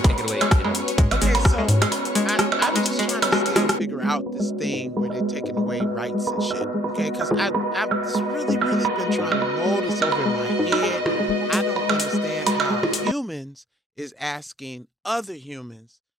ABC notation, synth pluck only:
X:1
M:4/4
L:1/16
Q:"Swing 16ths" 1/4=128
K:G#m
V:1 name="Synth pluck" clef=bass
G, z2 G, z G, z2 G, z G, z2 G, z G, | z2 G, z G, z2 G, z G, z2 G, z G, z | G, z G, z2 G, z G, z2 G, z G, z2 G, | z G, z2 G, z G, z2 G, z G, z2 G, z |
G, z2 G, z G, z2 G, z G, z2 G, z G, | z2 G, z G, z2 G, z G, D D G z2 G, | G, z G, z2 G, z G, z2 G, z G, z2 G, |]